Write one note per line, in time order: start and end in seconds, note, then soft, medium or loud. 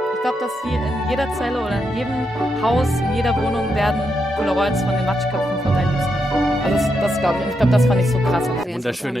0.00 0.31 D3 soft
0.00 0.35 F#4 soft
0.00 0.31 B4 soft
0.00 0.67 B5 soft
0.30 0.67 C#5 soft
0.66 1.51 D2 soft
0.66 1.52 D2 soft
0.66 1.66 F#4 soft
0.66 1.36 A5 medium
1.35 1.62 D4 soft
1.35 1.62 F#4 soft
1.35 1.69 F#5 soft
1.71 2.52 A1 medium
1.71 2.52 A2 soft
1.71 2.70 A4 soft
1.71 2.05 E5 medium
2.05 2.71 F#5 medium
2.38 2.62 D4 soft
2.38 2.63 F#4 soft
2.69 3.51 E1 soft
2.69 3.52 E2 medium
2.69 3.04 G4 soft
2.69 3.69 G5 medium
3.03 3.37 B4 soft
3.38 3.63 C#4 soft
3.38 3.62 A4 soft
3.38 3.71 C#5 soft
3.70 4.50 D2 medium
3.70 4.67 D5 medium
3.70 4.04 F#5 medium
4.03 4.68 G5 medium
4.37 4.61 D4 soft
4.37 4.61 A4 soft
4.68 5.48 B1 medium
4.68 5.48 B2 medium
4.68 5.65 D5 soft
4.68 5.35 F#5 medium
5.35 5.59 D4 soft
5.35 5.59 B4 soft
5.35 5.67 D5 medium
5.67 6.46 F#1 medium
5.67 6.46 F#2 medium
5.67 6.00 C#5 medium
5.67 6.63 F#5 medium
5.99 6.64 D5 medium
6.32 6.56 D4 medium
6.32 6.57 B4 medium
6.65 7.42 C#2 medium
6.65 7.43 C#3 medium
6.65 7.59 E5 medium
6.65 6.97 E5 medium
6.96 7.28 C#5 medium
7.27 7.52 C#4 soft
7.27 7.52 A#4 soft
7.27 7.61 A#4 soft
7.61 8.39 B1 medium
7.61 8.39 B2 medium
7.61 7.94 B4 medium
7.95 8.26 A4 medium
8.25 8.49 D4 medium
8.25 8.58 F#4 medium
8.25 8.49 A4 medium
8.57 8.63 B1 medium
8.57 8.63 B2 medium
8.57 8.63 D#4 medium
8.57 8.63 G#4 medium
8.57 8.63 G#4 soft
8.57 8.63 B5 medium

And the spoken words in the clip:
Ich glaube, dass die in jeder Zelle oder in jedem Haus, in jeder Wohnung werden Polaroids von den Matschköpfen von deinen Liebsten hängen. Also das, das glaube ich. Und ich glaube, das fand ich so krass an der Wunderschöne.